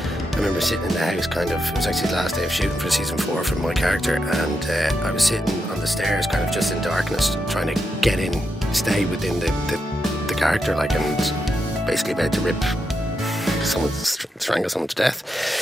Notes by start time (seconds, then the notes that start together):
Already playing: E3 B3 E4 G4 A4 D5 G5 A5
0.04 D#1 E5, floor tom
0.20 floor tom
0.33 E1 E3 B3 D4 E4 G4 D5, kick, crash
0.61 E1 B3 E4 G4 E5, closed hi-hat
0.90 snare, clap, closed hi-hat
1.18 E1 E5, closed hi-hat
1.47 E1 G5, closed hi-hat
1.75 E1 B3 E4 G4 A4 F#5, kick, clap, closed hi-hat
2.04 E1 E5, snare, clap, closed hi-hat
2.33 E1 D5, open hi-hat
2.49 closed hi-hat
2.61 D2 D3 B3 F#4 A4 D5, kick, closed hi-hat
2.90 D2 B3 F#4 A4 B4 D5, closed hi-hat
3.19 snare, clap, closed hi-hat
3.47 D2, kick, closed hi-hat
3.76 D2, kick, closed hi-hat
4.04 D2 B3 F#4 A4 C#5, clap, closed hi-hat
4.33 D2, snare, clap, closed hi-hat
4.61 D2, open hi-hat
4.77 closed hi-hat
4.89 A1 A2 G3 A3 D4 E4 G4 D5, kick, closed hi-hat
5.18 A1 A3 E4 G4 D5, closed hi-hat
5.47 snare, clap, closed hi-hat
5.75 A1 E5, closed hi-hat
6.03 A1 G5, closed hi-hat
6.32 A1 A3 E4 G4 D5 F#5, kick, clap, closed hi-hat
6.48 E5
6.61 A1, snare, clap, closed hi-hat
6.89 A1 E5, open hi-hat
7.18 A1 A2 A3 E4 G4 D5, kick, closed hi-hat
7.47 A1 A3 E4 G4 D5, closed hi-hat
7.76 snare, clap, closed hi-hat
8.05 A1, kick, closed hi-hat
8.33 A1, kick, closed hi-hat
8.61 A1 A3 E4 G4 C#5, kick, clap, closed hi-hat
8.69 D5
8.90 A1, snare, clap, closed hi-hat
9.19 A1, open hi-hat
9.47 D2 D3 A3 D4 F#4 A4 D5, kick, crash
9.76 closed hi-hat
9.92 D2
10.04 D2 D5, snare, clap, closed hi-hat, tambourine
10.33 D2, closed hi-hat
10.62 D2 E5, closed hi-hat
10.90 D3 F#3 A3 D4 F#4 A4 D5 F#5, kick, clap, closed hi-hat
11.06 closed hi-hat
11.19 D2 F#3 D4 A4, snare, clap, closed hi-hat, tambourine
11.47 A1 A2 E3 A3 C#4 E4 C#5, kick, open hi-hat
11.76 E5, closed hi-hat
12.05 closed hi-hat
12.20 A1
12.33 A1, snare, clap, closed hi-hat, tambourine
12.61 A1 F#5, kick, closed hi-hat
12.90 A1 E5, kick, closed hi-hat
13.18 A2 E3 A3 C#4 E4 A4, clap, closed hi-hat
13.47 A1 E3 C#4 A4 C#5, snare, clap, closed hi-hat, tambourine
13.76 C#2, open hi-hat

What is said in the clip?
I remember sitting in the house, kind of. It was actually the last day of shooting for season four for my character, and uh, I was sitting on the stairs, kind of just in darkness, trying to get in, stay within the, the the character, like, and basically about to rip someone, strangle someone to death.